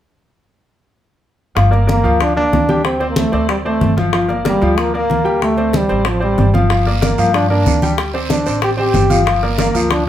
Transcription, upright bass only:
1.57 G1
2.05 D2
2.52 D2
3.33 D2
3.81 G1
4.62 D2
5.09 D2
5.90 A1
6.38 G1
7.18 G2
7.65 D2
8.46 A1
8.94 G1
9.74 D2

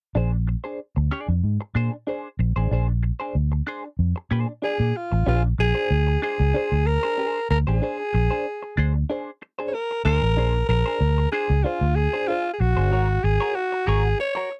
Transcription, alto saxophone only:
4.64 G#4
4.97 F4
5.28 F4
5.60 G#4
6.23 G#4
6.87 A#4
7.51 A#4
7.67 G#4
9.68 C#5
9.74 A#4
10.05 A#4
10.69 A#4
11.32 G#4
11.64 F4
11.96 G#4
12.28 F4
12.54 G#4
12.60 F#4
13.24 G#4
13.55 F#4
13.88 G#4
14.20 C#5

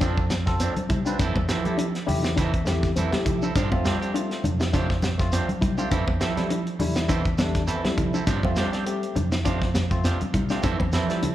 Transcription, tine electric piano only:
0.01 C4 F4 A4
0.46 C4 F4 A4
1.05 C4 F4 B4
1.64 A3 E4 G4
2.06 A3 E4 G4
2.65 A3 E4 G4
3.11 A3 E4 G4
3.70 A3 C4 F4
4.13 A3 C4 F4
4.72 A3 C4 F4
5.18 A3 C4 F4
5.77 A3 C4 F4
6.36 G3 A3 E4
6.80 G3 A3 E4
7.39 G3 A3 D4
7.85 G3 A3 E4
8.43 A3 C4 F4
8.86 A3 C4 G4
9.43 A3 C4 F4
9.90 A3 C4 F4
10.50 A3 C4 F4
11.08 G3 A3 E4

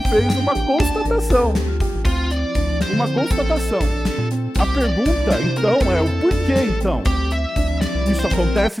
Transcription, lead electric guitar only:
Already playing: G5
0.29 G5
0.79 A5
2.05 F4
2.31 D5
2.82 C5
3.18 A#4
3.31 A4
4.60 G4
4.84 D5
5.33 C5
5.58 A#4
5.82 A4
7.06 G4
7.32 E5
7.81 D5
8.19 C5
8.33 A#4
8.58 G5

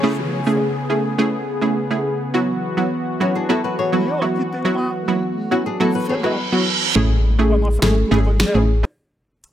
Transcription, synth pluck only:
0.03 A3 C#4 E4 G#4
0.46 A3 C#4 E4 G#4
0.90 A3 C#4 E4 G#4
1.18 A3 C#4 E4 G#4
1.61 A3 C#4 E4 G#4
1.90 A3 C#4 E4 G#4
2.34 F#3 B3 E4 F#4
2.77 F#3 B3 E4 F#4
3.20 F#3 B3 E4 F#4
3.49 F#3 B3 E4 F#4
3.92 F#3 B3 E4 F#4
4.21 F#3 B3 E4 F#4
4.65 F#3 B3 E4 F#4
5.08 F#3 B3 E4 F#4
5.51 F#3 B3 E4 F#4
5.80 F#3 B3 E4 F#4
6.23 F#3 B3 E4 F#4
6.52 F#3 B3 E4 F#4
6.95 A3 C#4 E4 G#4
7.39 A3 C#4 E4 G#4
7.82 A3 C#4 E4 G#4
8.11 A3 C#4 E4 G#4
8.54 A3 C#4 E4 G#4

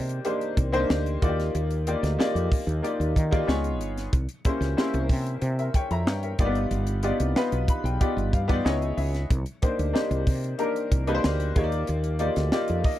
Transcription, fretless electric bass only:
Already playing: C3
0.57 C2
0.90 D2
1.22 D#2
1.55 D#2
2.03 D2
2.35 F2
2.67 D#2
3.00 D#2
3.16 D#3
3.48 C#2
3.81 G1
4.13 C2
4.61 C#2
4.94 C2
5.10 C3
5.42 C3
5.91 F2
6.07 G2
6.39 G1
6.71 G1
7.20 C2
7.52 B1
7.84 B1
8.17 G1
8.33 G2
8.65 C#2
8.97 C#2
9.31 C2
9.79 D2
10.11 C2
10.27 C3
10.92 C2
11.25 D2
11.56 D#2
11.89 D#2
12.37 D2
12.70 F2

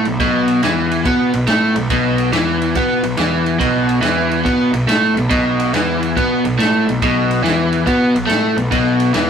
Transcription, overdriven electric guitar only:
0.06 B2
0.20 B2
0.63 E3
1.06 B3
1.34 B2
1.48 A3
1.76 B2
1.91 B2
2.33 E3
2.76 B3
3.04 B2
3.18 E3
3.60 B2
4.02 E3
4.45 B3
4.74 B2
4.88 A3
5.18 B2
5.30 B2
5.75 E3
6.16 B3
6.46 B2
6.59 A3
6.89 B2
7.03 B2
7.44 E3
7.86 B3
8.14 B2
8.26 A3
8.57 B2
8.72 B2
9.15 E3

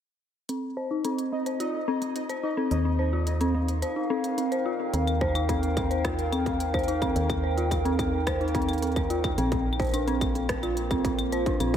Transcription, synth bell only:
0.49 C4
0.77 C5
0.91 D#4
1.05 C4
1.32 C4
1.46 C5
1.60 F4
1.88 C4
2.02 C4
2.29 C5
2.43 D#4
2.57 C4
2.85 C4
2.99 C5
3.13 F4
3.41 C4
3.54 C4
3.82 C5
3.96 D#4
4.10 C4
4.38 C4
4.52 C5
4.66 F4
4.93 C4
5.21 C5
5.35 D#4
5.49 C4
5.77 C4
5.91 C5
6.05 F4
6.32 C4
6.46 C4
6.74 C5
6.88 D#4
7.02 C4
7.30 C4
7.43 C5
7.57 F4
7.85 C4
8.27 C5
8.41 D#4
8.54 C4
8.82 C4
8.96 C5
9.10 F4
9.38 C4
9.52 C4
9.80 C5
9.93 D4
10.07 C4
10.35 C4
10.49 C5
10.63 F4
10.91 C4
11.05 C4
11.32 C5
11.46 D4
11.60 C4

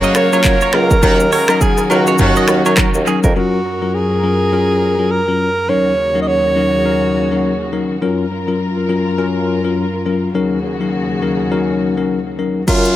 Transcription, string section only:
Already playing: A#3 A#4 F5
1.03 D#3 C#4 F#4
3.36 F#2 F#3 A#4
5.69 D#2 C#3 F#4
8.02 F#2 F4 A#4
10.35 D#2 C#3 F#4

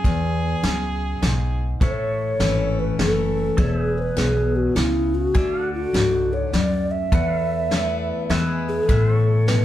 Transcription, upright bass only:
0.04 E2
0.63 C#2
1.22 B1
1.81 A1
2.40 G#1
2.99 F#1
3.58 E1
4.16 B1
4.75 C#2
5.35 D2
5.93 C#2
6.53 D2
7.12 E2
8.29 E2
8.89 A1

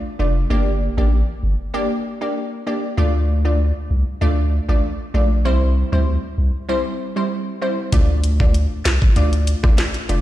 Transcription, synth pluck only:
0.19 A3 D4 F4 D5
0.50 A#3 D4 G4 D5
0.97 A#3 D4 G4 D5
1.74 A#3 D4 G4 D5
2.21 A#3 D4 G4 D5
2.67 A#3 D4 G4 D5
2.97 A3 D4 F4 D5
3.45 A3 D4 F4 D5
4.21 A3 D4 F4 D5
4.69 A3 D4 F4 D5
5.14 A3 D4 F4 D5
5.45 G3 C4 E4 C5
5.92 G3 C4 E4 C5
6.69 G3 C4 E4 C5
7.16 G3 C4 E4 C5
7.62 G3 C4 E4 C5
7.92 A3 D4 F4 D5
8.40 A3 D4 F4 D5
9.16 A3 D4 F4 D5
9.63 A3 D4 F4 D5
10.09 A3 D4 F4 D5

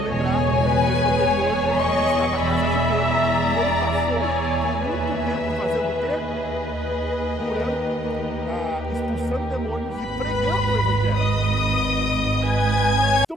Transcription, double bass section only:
0.10 E1
1.23 E1
2.36 E1
3.57 E1
4.82 D#2
6.12 D#2
7.40 D#2
8.69 D#2
9.95 G#1

